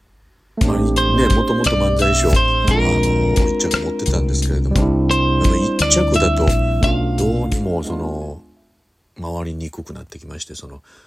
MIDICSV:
0, 0, Header, 1, 6, 480
1, 0, Start_track
1, 0, Key_signature, 0, "minor"
1, 0, Tempo, 689655
1, 427, Time_signature, 6, 3, 24, 8
1, 6831, End_track
2, 0, Start_track
2, 0, Title_t, "Clean electric guitar"
2, 0, Program_c, 0, 27
2, 680, Note_on_c, 0, 72, 72
2, 1156, Note_off_c, 0, 72, 0
2, 1158, Note_on_c, 0, 74, 84
2, 1376, Note_off_c, 0, 74, 0
2, 1404, Note_on_c, 0, 76, 80
2, 1642, Note_off_c, 0, 76, 0
2, 1645, Note_on_c, 0, 72, 76
2, 1883, Note_off_c, 0, 72, 0
2, 1885, Note_on_c, 0, 70, 76
2, 3048, Note_off_c, 0, 70, 0
2, 3554, Note_on_c, 0, 72, 68
2, 4045, Note_off_c, 0, 72, 0
2, 4049, Note_on_c, 0, 74, 77
2, 4262, Note_off_c, 0, 74, 0
2, 4285, Note_on_c, 0, 76, 79
2, 4759, Note_off_c, 0, 76, 0
2, 4762, Note_on_c, 0, 77, 89
2, 5926, Note_off_c, 0, 77, 0
2, 6831, End_track
3, 0, Start_track
3, 0, Title_t, "Tine electric piano"
3, 0, Program_c, 1, 4
3, 400, Note_on_c, 1, 57, 63
3, 424, Note_on_c, 1, 60, 58
3, 450, Note_on_c, 1, 62, 59
3, 475, Note_on_c, 1, 67, 70
3, 535, Control_c, 1, 64, 127
3, 1825, Note_off_c, 1, 57, 0
3, 1838, Note_off_c, 1, 60, 0
3, 1838, Note_on_c, 1, 56, 53
3, 1850, Note_off_c, 1, 62, 0
3, 1862, Note_on_c, 1, 60, 48
3, 1863, Note_off_c, 1, 67, 0
3, 1877, Control_c, 1, 64, 0
3, 1887, Note_on_c, 1, 62, 48
3, 1911, Note_on_c, 1, 65, 57
3, 2010, Control_c, 1, 64, 127
3, 3264, Note_off_c, 1, 56, 0
3, 3276, Note_off_c, 1, 60, 0
3, 3278, Note_on_c, 1, 55, 70
3, 3289, Note_off_c, 1, 62, 0
3, 3301, Note_off_c, 1, 65, 0
3, 3305, Note_on_c, 1, 60, 57
3, 3317, Control_c, 1, 64, 0
3, 3329, Note_on_c, 1, 62, 61
3, 3354, Note_on_c, 1, 64, 69
3, 3432, Control_c, 1, 64, 127
3, 4705, Note_off_c, 1, 55, 0
3, 4718, Note_off_c, 1, 60, 0
3, 4730, Note_off_c, 1, 62, 0
3, 4741, Note_on_c, 1, 57, 58
3, 4742, Note_off_c, 1, 64, 0
3, 4753, Note_on_c, 1, 61, 53
3, 4756, Control_c, 1, 64, 0
3, 4765, Note_on_c, 1, 62, 47
3, 4779, Note_on_c, 1, 65, 62
3, 4897, Control_c, 1, 64, 127
3, 5461, Note_on_c, 1, 56, 65
3, 5464, Note_off_c, 1, 57, 0
3, 5470, Note_off_c, 1, 61, 0
3, 5473, Note_on_c, 1, 59, 60
3, 5475, Control_c, 1, 64, 0
3, 5476, Note_off_c, 1, 62, 0
3, 5483, Note_off_c, 1, 65, 0
3, 5483, Note_on_c, 1, 62, 55
3, 5498, Note_on_c, 1, 65, 73
3, 5593, Control_c, 1, 64, 127
3, 5718, Note_on_c, 1, 80, 57
3, 5936, Note_off_c, 1, 80, 0
3, 5962, Note_on_c, 1, 76, 56
3, 6178, Note_off_c, 1, 76, 0
3, 6184, Note_off_c, 1, 56, 0
3, 6190, Note_off_c, 1, 59, 0
3, 6195, Note_off_c, 1, 62, 0
3, 6197, Control_c, 1, 64, 0
3, 6202, Note_off_c, 1, 65, 0
3, 6831, End_track
4, 0, Start_track
4, 0, Title_t, "Fingered electric bass"
4, 0, Program_c, 2, 33
4, 432, Note_on_c, 2, 33, 85
4, 882, Note_off_c, 2, 33, 0
4, 1153, Note_on_c, 2, 35, 76
4, 1626, Note_off_c, 2, 35, 0
4, 1626, Note_on_c, 2, 33, 75
4, 1842, Note_off_c, 2, 33, 0
4, 1870, Note_on_c, 2, 34, 84
4, 2321, Note_off_c, 2, 34, 0
4, 2835, Note_on_c, 2, 36, 75
4, 3283, Note_off_c, 2, 36, 0
4, 3314, Note_on_c, 2, 36, 86
4, 3763, Note_off_c, 2, 36, 0
4, 4038, Note_on_c, 2, 38, 74
4, 4484, Note_off_c, 2, 38, 0
4, 4511, Note_on_c, 2, 34, 73
4, 4725, Note_off_c, 2, 34, 0
4, 4757, Note_on_c, 2, 35, 86
4, 5204, Note_off_c, 2, 35, 0
4, 6831, End_track
5, 0, Start_track
5, 0, Title_t, "Muted fingered electric bass strokes"
5, 914, Note_on_c, 9, 29, 40
5, 983, Note_off_c, 9, 29, 0
5, 2353, Note_on_c, 9, 29, 41
5, 2422, Note_off_c, 9, 29, 0
5, 2597, Note_on_c, 9, 29, 38
5, 2667, Note_off_c, 9, 29, 0
5, 6831, End_track
6, 0, Start_track
6, 0, Title_t, "Drums"
6, 425, Note_on_c, 9, 42, 46
6, 427, Note_on_c, 9, 36, 88
6, 495, Note_off_c, 9, 42, 0
6, 497, Note_off_c, 9, 36, 0
6, 670, Note_on_c, 9, 42, 41
6, 740, Note_off_c, 9, 42, 0
6, 903, Note_on_c, 9, 42, 47
6, 909, Note_on_c, 9, 36, 71
6, 973, Note_off_c, 9, 42, 0
6, 979, Note_off_c, 9, 36, 0
6, 1142, Note_on_c, 9, 42, 62
6, 1163, Note_on_c, 9, 37, 79
6, 1212, Note_off_c, 9, 42, 0
6, 1233, Note_off_c, 9, 37, 0
6, 1384, Note_on_c, 9, 42, 46
6, 1454, Note_off_c, 9, 42, 0
6, 1621, Note_on_c, 9, 36, 81
6, 1632, Note_on_c, 9, 42, 46
6, 1691, Note_off_c, 9, 36, 0
6, 1702, Note_off_c, 9, 42, 0
6, 1862, Note_on_c, 9, 42, 50
6, 1865, Note_on_c, 9, 36, 87
6, 1931, Note_off_c, 9, 42, 0
6, 1935, Note_off_c, 9, 36, 0
6, 2110, Note_on_c, 9, 42, 42
6, 2180, Note_off_c, 9, 42, 0
6, 2339, Note_on_c, 9, 42, 47
6, 2348, Note_on_c, 9, 36, 74
6, 2409, Note_off_c, 9, 42, 0
6, 2418, Note_off_c, 9, 36, 0
6, 2582, Note_on_c, 9, 42, 62
6, 2603, Note_on_c, 9, 37, 78
6, 2651, Note_off_c, 9, 42, 0
6, 2672, Note_off_c, 9, 37, 0
6, 2825, Note_on_c, 9, 42, 47
6, 2894, Note_off_c, 9, 42, 0
6, 3078, Note_on_c, 9, 42, 46
6, 3148, Note_off_c, 9, 42, 0
6, 3310, Note_on_c, 9, 36, 87
6, 3310, Note_on_c, 9, 42, 46
6, 3380, Note_off_c, 9, 36, 0
6, 3380, Note_off_c, 9, 42, 0
6, 3557, Note_on_c, 9, 42, 43
6, 3626, Note_off_c, 9, 42, 0
6, 3788, Note_on_c, 9, 42, 48
6, 3793, Note_on_c, 9, 36, 76
6, 3857, Note_off_c, 9, 42, 0
6, 3862, Note_off_c, 9, 36, 0
6, 4029, Note_on_c, 9, 42, 65
6, 4050, Note_on_c, 9, 37, 80
6, 4098, Note_off_c, 9, 42, 0
6, 4119, Note_off_c, 9, 37, 0
6, 4273, Note_on_c, 9, 42, 49
6, 4343, Note_off_c, 9, 42, 0
6, 4507, Note_on_c, 9, 36, 81
6, 4521, Note_on_c, 9, 42, 50
6, 4577, Note_off_c, 9, 36, 0
6, 4590, Note_off_c, 9, 42, 0
6, 4752, Note_on_c, 9, 36, 89
6, 4752, Note_on_c, 9, 42, 49
6, 4822, Note_off_c, 9, 36, 0
6, 4822, Note_off_c, 9, 42, 0
6, 4999, Note_on_c, 9, 42, 42
6, 5069, Note_off_c, 9, 42, 0
6, 5231, Note_on_c, 9, 42, 45
6, 5234, Note_on_c, 9, 36, 77
6, 5300, Note_off_c, 9, 42, 0
6, 5304, Note_off_c, 9, 36, 0
6, 6831, End_track
0, 0, End_of_file